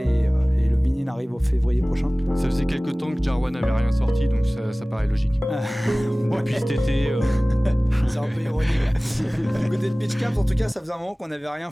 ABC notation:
X:1
M:4/4
L:1/16
Q:"Swing 16ths" 1/4=67
K:Bbm
V:1 name="Kalimba"
e8- e3 z4 z | d2 B6 c2 A3 B c B- | B12- B2 z2 |]
V:2 name="Tine electric piano"
[C,G,EB]6 z2 [F,CE=A]2 [F,CEA]4 z2 | [B,,A,CDd]6 z4 [B,,A,CDc]4 z2 | [B,,A,Dc]6 z4 [B,,A,Dc]4 z2 |]
V:3 name="Sub bass" clef=bass
C,,4 z2 B,,,2 F,,,4 z2 =G,,, z | B,,,4 z2 A,,,2 z6 A,,, z | B,,,4 z2 A,,,2 z6 A,,, z |]